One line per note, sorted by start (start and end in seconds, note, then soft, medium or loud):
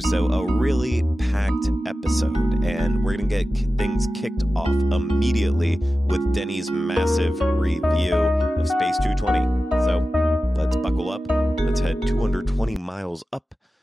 0.04 0.37 B1 loud
0.04 0.22 A#3 medium
0.04 0.22 B3 medium
0.04 0.22 D#4 loud
0.48 0.80 B1 medium
0.48 0.65 A#3 medium
0.48 0.65 B3 medium
0.48 0.65 D#4 medium
0.91 1.13 D#2 medium
1.20 1.53 B1 medium
1.48 1.66 A#3 medium
1.48 1.66 B3 medium
1.48 1.67 D#4 medium
1.64 1.74 A#1 medium
2.06 2.28 C#2 loud
2.06 2.24 A#3 medium
2.06 2.24 B3 medium
2.06 2.24 D#4 medium
2.35 2.68 F#1 loud
2.35 2.53 G#3 medium
2.35 2.53 A#3 medium
2.35 2.53 F#4 loud
2.79 3.11 F1 medium
2.79 2.96 G#3 medium
2.79 2.96 A#3 medium
2.79 2.96 F#4 medium
3.21 3.43 F#1 loud
3.50 3.84 F1 medium
3.79 3.97 G#3 medium
3.79 3.97 A#3 medium
3.79 3.97 F#4 medium
3.94 4.05 F#1 loud
4.37 4.59 G#1 loud
4.65 4.99 C#2 loud
4.65 4.84 G#3 medium
4.65 4.84 C#4 medium
4.65 4.84 F4 loud
5.09 5.54 C#2 medium
5.09 5.26 G#3 medium
5.09 5.27 C#4 medium
5.09 5.27 F4 medium
5.52 5.74 F2 loud
5.81 6.14 C#2 medium
6.10 6.28 G#3 medium
6.10 6.28 C#4 medium
6.10 6.28 F4 medium
6.25 6.35 B1 medium
6.67 6.86 G#3 medium
6.67 6.86 C#4 medium
6.67 6.86 F4 medium
6.96 7.30 D#2 loud
6.96 7.14 C#4 medium
6.96 7.15 D#4 medium
6.96 7.15 F#4 loud
6.96 7.16 A#4 loud
7.40 7.73 C#2 medium
7.40 7.57 C#4 medium
7.40 7.57 D#4 medium
7.40 7.57 F#4 medium
7.40 7.50 C#5 medium
7.83 8.05 D#2 loud
7.83 7.93 D#5 medium
8.12 8.45 C#2 loud
8.12 8.53 D#5 loud
8.40 8.59 C#4 medium
8.40 8.59 D#4 medium
8.40 8.59 F#4 medium
8.56 8.66 D#2 medium
8.70 9.11 F#5 medium
8.98 9.20 F#1 loud
9.27 9.61 B1 loud
9.27 9.45 B3 medium
9.27 9.45 D#4 medium
9.27 9.45 A#4 loud
9.27 9.38 F#5 loud
9.71 10.03 B1 medium
9.71 9.88 B3 medium
9.71 9.88 D#4 medium
9.71 9.88 A#4 medium
9.71 9.91 D#5 medium
10.14 10.35 D#2 medium
10.14 10.33 D#5 medium
10.43 10.76 B1 medium
10.71 10.89 B3 medium
10.71 10.89 D#4 medium
10.71 10.90 A#4 medium
10.87 10.97 A#1 loud
11.29 11.51 C#2 loud
11.29 11.47 B3 medium
11.29 11.47 D#4 medium
11.29 11.47 A#4 medium
11.29 11.40 D#5 medium
11.58 11.91 F#1 loud
11.58 11.76 A#3 medium
11.58 11.76 F#4 medium
11.58 11.76 G#4 loud
12.02 12.34 F1 medium
12.02 12.19 A#3 medium
12.02 12.19 F#4 medium
12.02 12.19 G#4 medium
12.45 12.66 F#1 medium